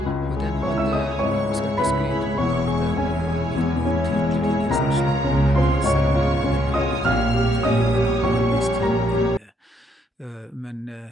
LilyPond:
<<
  \new Staff \with { instrumentName = "Violin section" } { \time 4/4 \key cis \minor \tempo 4 = 102 r4 cis'''16 e'''16 dis'''8 cis'''4 b''4 | cis'''4 gis''2~ gis''8 r8 | \key des \lydian bes''4. c'''8 des'''4. ees'''8 | f'''4 ees'''4 des'''4 bes''4 | }
  \new Staff \with { instrumentName = "Violin section" } { \time 4/4 \key cis \minor r8 cis''4 cis''4 cis''4 cis''8 | cis''8 cis''4 cis''4 cis''4 cis''8 | \key des \lydian r8 des''4 des''4 des''4 des''8 | des''8 des''4 des''4 des''4 des''8 | }
  \new Staff \with { instrumentName = "Grand piano" } { \time 4/4 \key cis \minor << { r4 <cis'' cis'''>16 <e'' e'''>16 <dis'' dis'''>8 <cis'' cis'''>4 <b' b''>4 | <cis'' cis'''>4 <gis' gis''>2~ <gis' gis''>8 r8 | \key des \lydian <bes' bes''>4. <c'' c'''>8 <des'' des'''>4. <ees'' ees'''>8 | <f'' f'''>4 <ees'' ees'''>4 <des'' des'''>4 <bes' bes''>4 | } \\ { cis,8 gis'8 e'8 gis'8 gis,8 gis'8 e'8 gis'8 | e,8 gis'8 cis'8 gis'8 e,8 cis'8 gis8 gis'8 | des,8 f'8 des'8 f'8 aes,8 f'8 des'8 f'8 | bes,,8 g'8 des'8 g'8 bes,,8 des'8 g8 g'8 | } >> }
  \new Staff \with { instrumentName = "Viola section" } { \time 4/4 \key cis \minor r8 <gis e'>4 <gis e'>4 <gis e'>4 <gis e'>8 | <gis e'>8 <gis e'>4 <gis e'>4 <gis e'>4 <gis e'>8 | \key des \lydian r8 <aes f'>4 <aes f'>4 <aes f'>4 <aes f'>8 | <g g'>8 <g g'>4 <g g'>4 <g g'>4 <g g'>8 | }
  \new Staff \with { instrumentName = "Cello section" } { \clef bass \time 4/4 \key cis \minor cis,4 cis,4 cis,4 cis,4 | e,4 e,4 e,4 e,4 | \key des \lydian des4 des4 des4 des4 | bes,4 bes,4 bes,4 bes,4 | }
  \new Staff \with { instrumentName = "Double bass section" } { \clef bass \time 4/4 \key cis \minor cis,4 cis,4 cis,4 cis,4 | e,,4 e,,4 e,,4 e,,4 | \key des \lydian des,4 des,4 des,4 des,4 | bes,,4 bes,,4 bes,,4 bes,,4 | }
>>